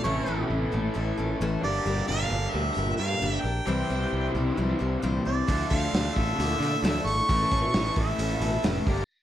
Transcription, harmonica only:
0.04 C#5
1.64 D5
2.08 F5
2.50 E5
2.97 F5
3.30 E5
3.41 G5
5.26 D5
5.70 F5
6.15 E5
7.07 C#6
7.98 E5

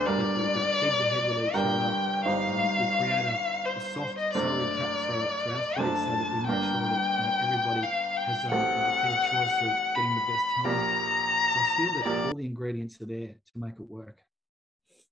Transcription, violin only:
0.06 D5
1.54 G5
2.25 F5
3.65 C5
4.18 D#5
4.34 D5
5.79 A5
6.47 G5
7.83 F5
8.17 G5
8.51 F#5
9.95 B5
10.64 A#5
12.05 D5

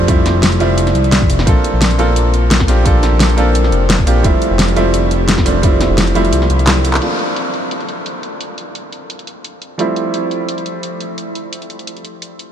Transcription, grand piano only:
Already playing: F3 G3 A3 C4 D4 E4
0.07 F3 G3 A3 C4 E4
0.60 F3 G3 A3 C4 E4
1.45 A#3 C4 D4 F4 A4
1.98 A#3 C4 D4 F4 A4
2.68 A#3 C4 D4 F4 G4
2.84 A#3 C4 D4 F4 A4
3.37 A#3 C4 D4 F4 A4
4.06 A#3 C4 D4 F4 G4
4.23 F3 G3 A3 C4 E4
4.76 F3 G3 A3 C4 E4
5.45 F3 G3 A3 C4 D4
5.62 F3 G3 A3 C4 E4
6.15 F3 G3 A3 C4 E4
7.01 A#3 C4 D4 F4 A4
9.78 F3 G3 A3 C4 E4

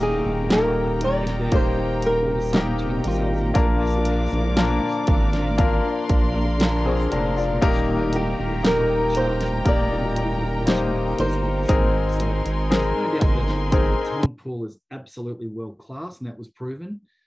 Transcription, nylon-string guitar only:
0.03 G#4
0.53 A#4
1.04 D5
1.55 C5
2.06 A#4
2.57 G4
3.07 F4
8.16 G4
8.67 A#4
9.17 C5
9.68 D5
11.20 C5

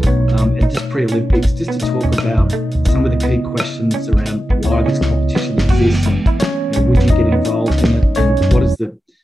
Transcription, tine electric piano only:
0.05 B2 A3 D#4 C#5
1.81 B2 A3 D#4 D#5
2.87 C#3 B3 E4 D#5
4.64 C#3 B3 E4 C#5
4.72 D#5
5.70 E3 G#3 A3 B3
6.40 C#4 C#5
7.10 D#4 D#5
8.16 C#4 C#5
8.52 D3 F#3 G#3 E4

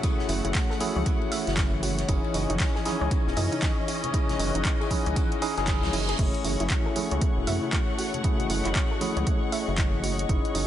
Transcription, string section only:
Already playing: E3 A3 F#5
2.09 C#4
2.36 D#5
6.36 A3 F#5
10.29 C#4
10.60 E3

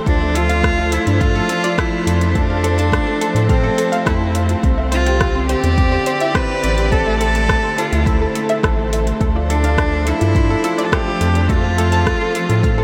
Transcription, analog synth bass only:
0.06 D2
1.07 G2
2.07 F2
3.35 A2
4.06 F2
4.63 C2
5.64 E2
6.64 A1
7.92 D2
8.63 A1
9.20 D2
10.21 G2
11.21 F2
12.50 A2

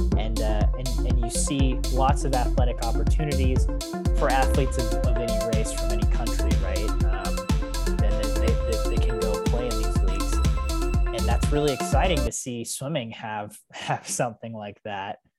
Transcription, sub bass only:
0.12 G1
0.49 F1
0.86 G1
1.35 G1
1.72 G1
2.09 G1
2.46 F1
2.82 G1
3.32 D2
3.69 G1
4.05 F1
4.42 C2
4.79 F1
5.28 F1
5.65 F1
6.02 F1
6.39 C2
6.76 F1
7.25 F1
7.62 F1
7.99 F1
8.36 C2
8.73 F1
9.22 F1
9.59 F1
9.96 F1
10.32 C2
10.69 F1
11.18 C2
11.55 F1
11.92 A#1

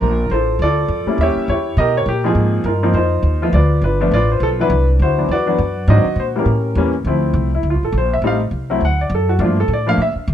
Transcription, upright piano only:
Already playing: D4 F4 A#4
0.31 F4 A4 C5
0.62 F4 A4 D5
1.07 G3 A#3 C#4 E4
1.21 G4 C#5 E5
1.49 E4 G4 C#5
1.78 G4 A#4 D#5
1.97 C#5
2.09 G4
2.24 F3 A#3 C4 D#4 F4 G#4
2.66 D#4 F4 A#4
2.83 F3 A#3 C4 D#4
2.95 D#4 F4 C5
3.42 F3 A3 B3 F4
3.54 F4 B4 D5
3.84 D4 F4 B4
4.01 F3 A3 B3 D4
4.14 F4 B4 D5
4.32 C5
4.43 A4
4.60 E3 F#3 B3 D4 E4 B4
5.02 E4 F#4 C5
5.18 E3 F#3 B3 D4
5.31 F#4 B4 D5
5.47 E3 F#3 B3 D4
5.88 D#3 F#3 C4 D4 F#4 C5 D#5
6.20 C5
6.35 E3 G3 A#3 E4 G4 A#4
6.39 C#4
6.77 E3 G3 A#3 C#4
7.07 F3 A3 C4 E4
7.55 E4
7.70 F4
7.85 A4
7.98 C5
8.13 E5
8.24 G3 A3 C4 D#4 F5
8.70 F#3 A3 C4 E4
8.85 F#5
9.01 D5
9.15 A4
9.29 F#4
9.40 F3 A3 A#3 D4
9.44 F4
9.60 A4
9.73 D5
9.86 F3 A3 A#3 D4 F5
10.02 E5

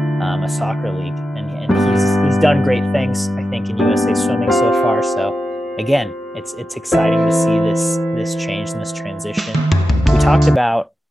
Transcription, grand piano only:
Already playing: D3 A3 E4 F4 D5
1.69 G2 A#3 D4 G4 D5
1.75 B3
3.79 A#3 D4 G4 D5
3.85 B3
4.47 C4 F4 G4 F5
6.92 E3 C4 E4 A4 E5
10.06 D3 D4 F4 A4 E5

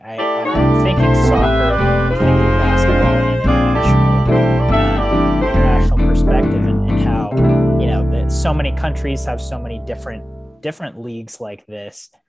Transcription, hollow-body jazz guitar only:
0.54 C3 A3 D4 E4
0.97 C3 A3 D4 E4
1.38 A3 C4 G4 B4
1.79 A3 C4 G4 B4
2.21 F3 C4 D#4 G#4
2.62 F3 C4 D#4 G#4
3.03 A#2 G#3 C4 D4
3.45 A#2 G#3 C4 D4
3.85 C3 E3 A3 D4
4.26 C3 E3 A3 D4
4.68 C3 E3 A3 D4
5.11 C3 E3 A3 D4
5.53 C3 E3 A3 D4
5.97 C3 E3 A3 D4
6.42 C3 E3 A3 D4
6.88 C3 E3 A3 D4
7.31 C3
7.38 E3
7.44 A3
7.49 D4

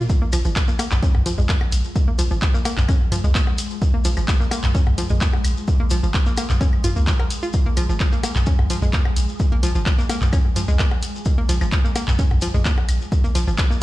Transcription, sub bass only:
0.22 A#1
0.33 A#1
0.45 G#1
0.92 A#1
1.15 C2
1.38 A#1
1.72 A#1
2.08 A#1
2.19 A#1
2.31 G#1
2.78 A#1
3.24 C2
3.94 A#1
4.05 A#1
4.17 G#1
4.64 A#1
4.87 C2
5.10 A#1
5.44 A#1
5.80 A#1
5.91 A#1
6.03 G#1
6.50 A#1
6.84 G#1
6.96 C#2
7.66 A#1
7.77 A#1
7.89 G#1
8.36 A#1
8.59 C2
8.82 A#1
9.16 A#1
9.52 A#1
9.63 A#1
9.75 G#1
10.22 A#1
10.68 C2
11.38 A#1
11.49 A#1
11.61 G#1
12.08 A#1
12.31 C2
12.54 A#1
12.89 A#1
13.24 A#1
13.35 A#1
13.47 G#1

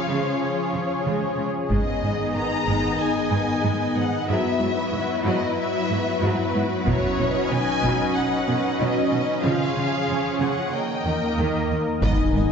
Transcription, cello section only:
0.09 C#3
0.73 C#3
1.06 C#3
1.38 C#3
1.71 G#2
2.02 G#2
2.34 G#2
2.67 G#2
3.31 G#2
3.64 G#2
3.95 G#2
4.28 G#2
4.60 G#2
4.92 G#2
5.24 G#2
5.90 G#2
6.21 G#2
6.54 G#2
6.86 B2
7.18 B2
7.50 B2
7.83 B2
8.48 B2
8.81 B2
9.12 B2
9.45 C#3
9.77 C#3
10.09 C#3
10.41 C#3
11.05 D#2
11.38 D#2
11.71 D#2
12.02 G#2
12.34 G#2

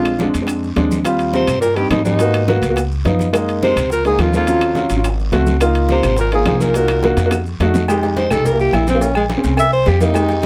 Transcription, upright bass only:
Already playing: A#1
0.35 F2
0.77 D#2
1.48 G2
1.91 G#2
2.62 C#2
3.05 F#2
3.76 C#2
4.19 D#2
4.90 G#1
5.32 C#2
6.04 G#1
6.46 C2
7.17 F2
7.60 F2
8.31 C2
8.73 A#1
9.44 C2
9.87 F2

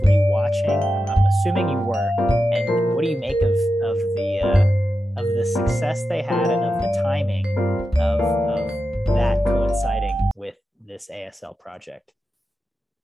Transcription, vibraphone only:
0.06 D5
0.69 F5
0.82 G5
1.07 G5
1.94 F5
2.31 D5
2.56 C5
2.67 A#4
3.06 C5
3.30 A#4
4.17 D5
4.56 C5
5.18 A#4
5.69 C5
6.33 A#4
6.45 F5
6.82 D5
7.44 C5
7.96 D5
8.57 C5
8.69 C5
9.07 D5
9.69 F5
9.83 G5
10.09 G5

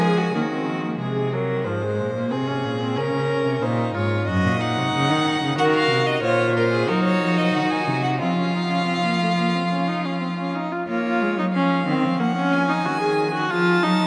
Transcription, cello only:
Already playing: F3
0.35 D#3
1.01 C3
1.67 G#2
2.00 A#2
2.32 C3
2.65 A#2
2.97 C#3
3.13 C#3
3.46 C3
3.63 A#2
3.96 G#2
4.28 F#2
4.45 A#2
4.78 C3
4.94 C#3
5.10 D#3
5.43 C#3
5.59 D#3
5.91 C3
6.24 A#2
6.89 F#3
7.21 F3
7.54 D#3
7.88 C3
8.21 F3
10.88 A#3
11.21 G#3
11.38 F#3
11.54 F3
11.87 D#3
12.04 F3
12.86 D#3
13.51 F3
13.84 F#3
14.00 F3

